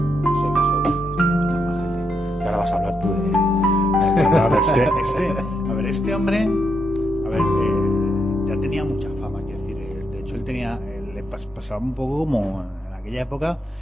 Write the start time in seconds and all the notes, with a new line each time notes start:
Already playing: D3 A3 C4 D4 G4 D6
0.23 F4 C6
0.55 A4 D6
1.17 F3 F6
1.48 C4
1.79 A4
2.10 C5
2.40 F5
3.02 G3
3.32 D4 A5
3.62 G4 B5
3.93 B4 G5
4.25 D5 A5
4.52 C6
4.57 B5
4.91 C3 C6
5.27 G3
5.65 C4
6.04 E4
6.46 G4
7.32 C2 G2
7.37 E3 D4 C6
7.43 G4 C5